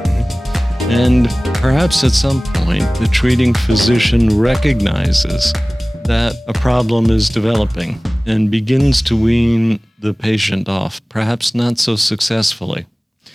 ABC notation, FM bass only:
X:1
M:4/4
L:1/16
Q:"Swing 16ths" 1/4=120
K:F
V:1 name="FM bass" clef=bass
F,,3 F,,, z2 F,,4 C,, F,,3 C,, z | F,,3 F,,, z2 F,,4 F,,4 _E,, z | D,,3 D,,, z2 D,,4 A,,, D,,3 A,,, z | z16 |
D,, z4 z D,,6 z4 | z16 |]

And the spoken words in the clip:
Mm-hmm. And perhaps at some point, the treating physician recognizes that a problem is developing and begins to wean the patient off, perhaps not so successfully.